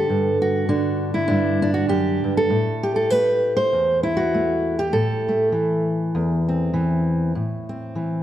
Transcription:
0.00 0.68 D3 medium
0.00 0.41 A4 loud
0.09 1.29 G2 medium
0.42 1.14 F#4 medium
0.69 2.51 D3 medium
0.69 1.26 D4 medium
1.14 1.73 E4 medium
1.28 1.88 G2 medium
1.28 1.61 D4 medium
1.62 2.37 D4 medium
1.74 1.89 F#4 medium
1.88 2.23 F#2 medium
1.88 2.37 G4 loud
2.24 2.51 G2 medium
2.37 2.95 A4 loud
2.50 3.71 A2 medium
2.83 3.58 G4 medium
2.96 3.10 A4 medium
3.10 4.34 A3 medium
3.10 3.56 B4 loud
3.57 4.03 C5 loud
3.73 4.94 E2 medium
4.03 4.78 E4 medium
4.17 4.78 F#4 medium
4.34 5.29 A3 medium
4.79 5.53 G4 loud
4.93 6.14 A2 medium
4.93 7.35 A4 medium
5.29 7.33 A3 soft
5.52 6.72 E3 medium
6.15 7.36 E2 medium
6.49 7.33 C4 soft
6.74 7.32 E3 medium
7.35 8.23 A2 medium
7.69 8.23 C4 soft
7.95 8.23 E3 medium

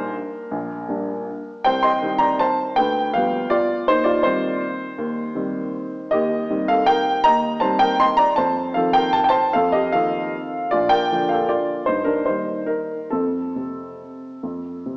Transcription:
0.00 0.16 A#1 medium
0.00 0.48 G3 soft
0.00 0.48 A#3 soft
0.00 0.88 D4 medium
0.00 0.16 D#4 medium
0.00 1.65 A#4 loud
0.00 0.15 C5 loud
0.51 0.87 A#1 medium
0.88 1.62 G3 soft
0.88 1.62 A#3 soft
0.88 1.63 D4 medium
1.65 2.02 C2 medium
1.65 1.83 C5 medium
1.65 1.83 G5 loud
1.83 2.19 D#5 medium
1.83 2.21 C6 loud
2.02 2.74 D#3 medium
2.02 2.74 G3 soft
2.02 2.74 C4 medium
2.18 2.38 D5 medium
2.18 2.39 A#5 loud
2.39 2.75 C5 medium
2.39 2.77 A5 loud
2.76 3.14 D2 medium
2.76 3.12 B4 medium
2.76 3.14 G5 loud
3.14 3.85 F3 soft
3.14 3.85 G3 medium
3.14 3.85 B3 medium
3.14 3.49 B4 medium
3.14 3.52 F5 loud
3.50 3.85 F4 medium
3.50 3.87 D5 loud
3.88 4.25 D#2 medium
3.88 4.05 D#4 medium
3.88 4.06 C5 loud
4.04 4.23 F4 medium
4.04 4.24 D5 loud
4.23 4.95 D#3 medium
4.23 4.95 G3 medium
4.23 4.96 C4 medium
4.23 6.08 D#4 medium
4.23 6.11 C5 loud
4.98 5.34 D#2 medium
5.35 6.08 D#3 medium
5.35 6.09 G3 medium
5.35 6.08 C4 medium
6.11 6.49 D#2 medium
6.11 6.65 G4 medium
6.11 6.68 D#5 loud
6.50 7.22 D#3 medium
6.50 7.22 G3 medium
6.50 7.23 C4 medium
6.68 6.87 A4 medium
6.68 6.88 F5 loud
6.86 7.23 A#4 medium
6.86 7.25 G5 loud
7.24 7.62 D#2 medium
7.24 7.60 D#5 medium
7.24 7.62 A#5 loud
7.60 8.34 D#3 medium
7.60 8.34 G3 medium
7.60 8.34 C4 medium
7.60 7.80 C5 medium
7.60 7.80 A5 loud
7.79 7.99 A#4 medium
7.79 8.00 G5 loud
8.00 8.18 D#5 medium
8.00 8.19 C6 loud
8.17 8.36 D5 medium
8.17 8.37 A#5 loud
8.36 8.75 F2 medium
8.36 8.73 C5 medium
8.36 8.75 A5 loud
8.74 9.50 D#3 soft
8.74 9.50 F3 medium
8.74 9.50 C4 medium
8.74 8.94 A4 medium
8.74 8.95 F5 medium
8.93 9.14 A#4 medium
8.93 9.14 G5 loud
9.13 9.21 A5 loud
9.24 9.30 G5 medium
9.29 9.52 C5 medium
9.29 9.53 A5 loud
9.53 9.92 F2 medium
9.53 9.72 A4 medium
9.53 9.72 F5 loud
9.72 9.91 G4 medium
9.72 9.92 D#5 loud
9.92 10.69 D#3 soft
9.92 10.69 F3 soft
9.92 10.69 C4 medium
9.92 10.68 A4 medium
9.92 10.72 F5 loud
10.71 11.10 A#1 medium
10.71 10.90 F4 medium
10.71 10.90 D5 loud
10.89 11.27 A#4 medium
10.89 11.29 G5 loud
11.12 11.84 D3 soft
11.12 11.84 F3 soft
11.12 11.84 A#3 medium
11.29 11.48 A4 medium
11.29 11.49 F5 medium
11.49 11.85 F4 medium
11.49 11.87 D5 medium
11.86 12.25 G2 medium
11.86 12.05 D#4 medium
11.86 12.06 C5 medium
12.04 12.24 D4 medium
12.04 12.25 A#4 medium
12.26 13.08 D#3 soft
12.26 13.08 G3 soft
12.26 13.08 A#3 soft
12.26 12.66 D#4 medium
12.26 12.68 C5 medium
12.66 13.08 D#4 medium
12.66 13.10 A#4 medium
13.10 13.54 F2 medium
13.10 13.56 C4 medium
13.10 14.97 A4 medium
13.56 14.38 C3 soft
13.56 14.39 C4 soft
14.43 14.83 F2 medium
14.86 14.97 C3 soft
14.86 14.97 C4 soft

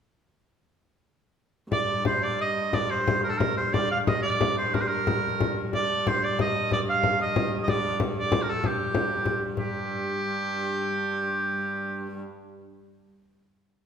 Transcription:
1.71 5.74 G2 medium
1.71 2.03 D5 medium
1.71 frame drum medium
2.05 2.25 C5 medium
2.05 frame drum medium
2.23 2.40 D5 medium
2.23 frame drum soft
2.41 2.75 D#5 medium
2.57 frame drum soft
2.73 2.92 D5 medium
2.73 frame drum medium
2.90 3.23 C5 medium
3.08 frame drum medium
3.23 3.31 A#4 medium
3.23 frame drum soft
3.30 3.39 A4 medium
3.37 3.56 A#4 medium
3.37 frame drum medium
3.57 3.75 C5 medium
3.57 frame drum soft
3.73 3.91 D5 medium
3.73 frame drum medium
3.91 3.99 F5 medium
4.07 4.22 D#5 medium
4.07 frame drum medium
4.22 4.54 D5 medium
4.22 frame drum soft
4.41 frame drum medium
4.57 4.76 C5 medium
4.57 frame drum soft
4.74 4.83 A#4 medium
4.74 frame drum medium
4.81 4.89 C5 medium
4.87 5.57 A#4 medium
4.87 frame drum soft
5.07 frame drum medium
5.41 frame drum medium
5.57 frame drum soft
5.73 9.57 G2 medium
5.73 6.09 D5 medium
5.73 frame drum medium
6.07 6.25 C5 medium
6.07 frame drum medium
6.23 6.40 D5 medium
6.23 frame drum soft
6.39 6.70 D#5 medium
6.39 frame drum medium
6.55 frame drum soft
6.71 6.80 D5 medium
6.71 frame drum medium
6.89 7.19 F5 medium
7.03 frame drum medium
7.20 7.54 D#5 medium
7.20 frame drum soft
7.36 frame drum medium
7.52 frame drum soft
7.63 7.71 D#5 medium
7.68 8.01 D5 medium
7.68 frame drum medium
8.00 frame drum medium
8.16 8.43 D5 medium
8.16 frame drum soft
8.32 frame drum medium
8.42 8.51 A#4 medium
8.48 8.67 A4 medium
8.48 frame drum soft
8.64 9.43 G4 medium
8.64 frame drum medium
8.95 frame drum medium
9.26 frame drum medium
9.42 frame drum soft
9.57 12.19 G2 medium
9.57 12.16 G4 medium
9.57 frame drum medium

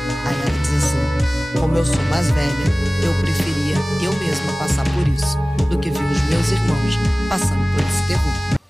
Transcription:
0.00 0.31 A1 medium
0.00 0.82 B2 medium
0.00 0.83 B3 medium
0.00 0.84 D4 medium
0.00 0.50 G#4 loud
0.00 2.68 B4 medium
0.09 closed hi-hat medium
0.09 tabla na medium
0.29 0.45 F#1 medium
0.29 snare soft
0.29 tabla na soft
0.46 1.17 D2 loud
0.46 1.21 A4 loud
0.46 snare loud
0.46 closed hi-hat medium
0.46 tabla na medium
0.67 tabla na soft
0.82 1.53 B2 medium
0.82 1.53 B3 medium
0.82 1.54 D4 medium
0.82 1.54 C#5 medium
0.82 closed hi-hat medium
0.82 tabla na loud
1.04 tabla na soft
1.20 1.65 B4 loud
1.20 kick loud
1.20 closed hi-hat medium
1.20 tabla na medium
1.40 tabla na soft
1.54 1.94 B1 loud
1.54 1.72 B2 loud
1.54 1.73 B3 medium
1.54 1.73 D4 medium
1.54 1.74 D5 loud
1.54 closed hi-hat medium
1.54 tabla na medium
1.74 2.61 B2 medium
1.74 2.62 B3 medium
1.74 2.63 D4 medium
1.74 tabla na soft
1.79 2.64 D5 medium
1.93 2.30 F#1 medium
1.93 2.33 A4 loud
1.93 snare loud
1.93 closed hi-hat loud
1.93 tabla na medium
2.13 closed hi-hat soft
2.29 2.62 B1 loud
2.29 2.69 B4 loud
2.29 kick loud
2.29 closed hi-hat medium
2.29 tabla na loud
2.49 closed hi-hat soft
2.49 tabla na soft
2.63 4.66 F#1 medium
2.63 3.71 F#3 medium
2.63 3.72 C#4 medium
2.63 3.73 G#4 medium
2.63 8.56 G#5 medium
2.63 kick loud
2.63 closed hi-hat medium
2.63 tabla na medium
2.68 3.74 A4 medium
2.68 3.23 C#5 loud
2.86 closed hi-hat soft
2.86 tabla na soft
3.02 closed hi-hat medium
3.02 tabla na medium
3.23 3.79 C#5 loud
3.23 tabla na soft
3.39 snare loud
3.39 closed hi-hat medium
3.39 tabla na soft
3.59 tabla na soft
3.73 5.54 C#3 medium
3.73 5.54 F#3 medium
3.73 5.56 G#4 medium
3.73 closed hi-hat medium
3.73 tabla na medium
3.77 5.57 A4 medium
3.77 4.15 D5 loud
3.96 tabla na soft
4.12 5.23 C#5 loud
4.12 closed hi-hat medium
4.12 tabla na soft
4.33 snare medium
4.48 closed hi-hat medium
4.48 tabla na medium
4.69 6.12 C#2 medium
4.69 snare soft
4.69 tabla na soft
4.84 snare loud
4.84 closed hi-hat medium
4.84 tabla na medium
5.05 kick medium
5.05 tabla na soft
5.22 closed hi-hat medium
5.22 tabla na loud
5.43 tabla na soft
5.57 5.75 F#3 medium
5.57 5.75 C#4 medium
5.57 5.76 G#4 medium
5.57 5.77 A4 medium
5.57 kick loud
5.57 closed hi-hat medium
5.57 tabla na medium
5.80 tabla na soft
5.95 6.73 A4 loud
5.95 closed hi-hat medium
5.95 tabla na medium
6.15 6.31 C#2 medium
6.15 snare soft
6.15 tabla na soft
6.32 7.03 A1 loud
6.32 snare loud
6.32 closed hi-hat medium
6.32 tabla na medium
6.53 tabla na soft
6.65 8.46 F#3 medium
6.65 8.47 C#4 medium
6.65 closed hi-hat medium
6.65 tabla na medium
6.70 8.49 A3 medium
6.70 8.48 G#4 medium
6.70 7.43 G#4 loud
6.88 tabla na soft
7.05 kick loud
7.05 closed hi-hat medium
7.05 tabla na medium
7.26 tabla na soft
7.41 8.49 F#1 loud
7.41 closed hi-hat medium
7.41 tabla na medium
7.46 8.56 G#4 loud
7.62 tabla na soft
7.79 snare loud
7.79 closed hi-hat medium
7.79 tabla na medium
7.99 closed hi-hat soft
7.99 tabla na soft
8.15 kick loud
8.15 closed hi-hat medium
8.15 tabla na medium
8.35 closed hi-hat soft
8.35 tabla na soft
8.49 8.56 B1 loud
8.49 8.56 B2 medium
8.49 8.56 B3 medium
8.49 8.56 D4 medium
8.49 kick loud
8.49 closed hi-hat medium
8.49 tabla na medium

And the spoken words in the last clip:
Aí ela diz assim: como eu sou mais velha, eu preferia eu mesma passar por isso do que ver os meus irmãos passando por esse terror.